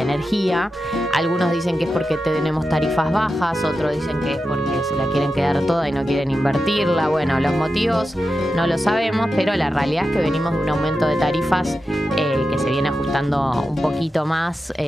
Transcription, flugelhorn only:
0.03 0.24 G#4 medium
0.23 0.58 A#4 medium
0.73 1.60 C#5 loud
1.64 1.93 A#4 medium
1.91 2.13 D#5 medium
2.11 2.46 C#5 loud
2.61 3.23 D#5 loud
3.52 3.78 B4 loud
3.76 4.02 A#4 medium
4.00 4.33 B4 medium
4.37 4.47 D#5 medium
4.45 5.34 C#5 loud
5.35 5.73 A#4 loud
5.75 5.85 A#4 medium
5.83 6.19 G#4 medium
6.30 6.52 G#4 medium
6.52 6.78 C#5 loud
6.77 7.03 C5 medium
7.01 7.28 A#4 medium
7.26 7.95 G#4 loud
8.15 8.30 A#4 loud
8.28 8.61 C5 loud
8.59 8.72 C#5 medium
8.70 9.02 A#4 medium
9.03 9.72 G#4 medium
10.00 10.27 G#4 loud
10.26 10.48 C#5 medium
10.51 10.77 C5 medium
10.75 10.98 C#5 loud
10.97 11.65 C5 loud
11.87 12.09 G#4 loud
12.10 12.33 C#5 loud
12.31 12.58 C5 medium
12.56 13.26 C#5 loud

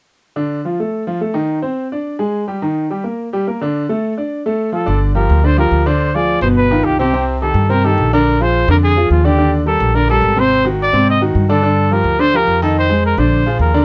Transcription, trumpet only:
4.74 5.00 A4 medium
5.16 5.47 A#4 medium
5.46 5.59 C5 medium
5.59 5.88 A#4 medium
5.87 6.16 C5 medium
6.15 6.41 D5 loud
6.42 6.48 C5 medium
6.57 6.86 B4 loud
6.84 6.98 G4 medium
6.99 7.25 G4 medium
7.42 7.71 A4 medium
7.70 7.87 A#4 medium
7.85 8.12 A4 medium
8.13 8.44 A#4 medium
8.42 8.69 C5 loud
8.71 8.76 A#4 medium
8.84 9.09 G#4 loud
9.11 9.27 F4 medium
9.25 9.52 G4 medium
9.67 9.97 A4 medium
9.95 10.09 A#4 loud
10.10 10.41 A4 medium
10.39 10.66 C5 loud
10.82 11.07 D5 loud
11.10 11.21 D#5 medium
11.49 11.95 A4 medium
11.93 12.22 A#4 medium
12.20 12.38 C5 loud
12.36 12.62 A#4 loud
12.63 12.75 A4 medium
12.79 13.03 C5 loud
13.06 13.20 A#4 medium
13.19 13.60 C5 medium
13.61 13.84 A#4 medium

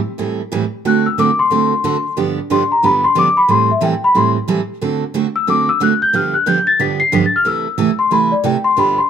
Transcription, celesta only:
0.87 1.07 F#6 medium
1.06 1.18 E6 medium
1.19 1.39 D6 medium
1.39 2.14 C6 loud
2.52 2.71 C6 medium
2.72 2.83 A#5 medium
2.85 3.04 B5 medium
3.04 3.16 C6 loud
3.19 3.38 D6 loud
3.37 3.49 B5 medium
3.51 3.70 C6 loud
3.71 3.83 E5 medium
3.84 4.04 G5 medium
4.04 4.16 B5 loud
4.17 4.29 C6 medium
5.36 5.47 E6 loud
5.50 5.69 D6 medium
5.69 5.81 E6 loud
5.83 6.02 F#6 medium
6.02 6.14 G6 loud
6.16 6.35 F6 medium
6.34 6.46 F#6 medium
6.47 6.67 G6 medium
6.67 6.79 A6 loud
6.80 7.00 B6 loud
7.00 7.12 C7 loud
7.15 7.25 B6 medium
7.26 7.36 A6 medium
7.36 7.46 F6 medium
7.47 7.97 E6 medium
7.99 8.11 C6 medium
8.12 8.32 B5 medium
8.32 8.44 D5 medium
8.45 8.65 G5 medium
8.64 8.77 C6 loud
8.79 8.99 B5 medium
8.98 9.10 C6 medium

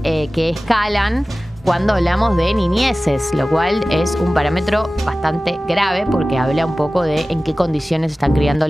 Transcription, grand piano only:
0.00 3.85 A#3 soft
0.00 3.84 C4 soft
0.00 3.87 D#4 soft
0.00 3.88 F4 soft
0.00 3.88 D#5 soft
3.81 6.04 G#3 soft
3.85 6.06 C4 soft
3.85 6.08 E4 soft
3.92 6.07 F4 soft
6.06 8.26 B3 soft
6.06 8.26 D4 soft
6.06 8.25 D#4 soft
6.06 8.27 F4 soft
8.26 8.55 A#3 soft
8.26 8.55 C4 soft
8.26 8.55 D#4 soft
8.26 8.55 G4 medium

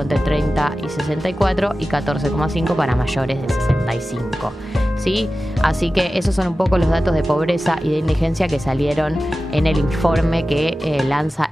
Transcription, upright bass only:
0.00 0.15 G1 medium
0.17 0.55 F1 loud
1.42 2.21 G#1 medium
2.25 2.64 C2 medium
3.08 3.47 G#1 medium
3.50 3.89 A#1 loud
4.75 5.54 G#1 loud
5.57 5.96 F1 loud
6.66 6.82 G1 medium
6.83 7.22 F1 loud
8.09 8.88 G#1 medium
8.92 9.30 C2 medium
9.74 10.13 G#1 loud
10.16 10.55 A#1 loud

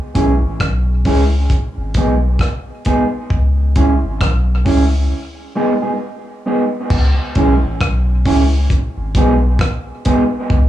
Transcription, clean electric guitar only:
0.14 0.32 G#3 medium
0.14 0.32 C#4 medium
0.14 0.32 E4 medium
0.14 0.33 G#4 medium
1.05 1.23 G#3 medium
1.05 1.22 C#4 medium
1.05 1.23 E4 medium
1.05 1.23 G#4 medium
1.97 2.13 G#3 medium
1.97 2.13 B3 medium
1.97 2.13 D#4 medium
1.97 2.14 G#4 medium
2.86 3.03 G#3 medium
2.86 3.03 B3 medium
2.86 3.03 D#4 medium
2.86 3.03 G#4 medium
3.76 3.93 G#3 medium
3.76 3.93 C#4 medium
3.76 3.93 E4 medium
3.76 3.93 G#4 medium
4.65 4.82 G#3 medium
4.65 4.83 C#4 medium
4.65 4.83 E4 medium
4.65 4.83 G#4 medium
5.55 5.72 G#3 medium
5.55 5.73 B3 medium
5.55 5.73 D#4 medium
5.55 5.73 G#4 medium
5.82 5.92 G#3 soft
5.82 5.92 B3 medium
5.82 5.92 D#4 medium
5.82 5.92 G#4 medium
6.46 6.63 G#3 medium
6.46 6.63 B3 medium
6.46 6.63 D#4 medium
6.46 6.63 G#4 medium
7.36 7.53 G#3 medium
7.36 7.53 C#4 medium
7.36 7.53 E4 medium
7.36 7.54 G#4 medium
8.26 8.43 G#3 medium
8.26 8.43 C#4 medium
8.26 8.43 E4 medium
8.26 8.43 G#4 medium
9.16 9.33 G#3 medium
9.16 9.33 B3 medium
9.16 9.33 D#4 medium
9.16 9.33 G#4 medium
10.05 10.22 G#3 medium
10.05 10.22 B3 loud
10.05 10.23 D#4 medium
10.05 10.23 G#4 medium

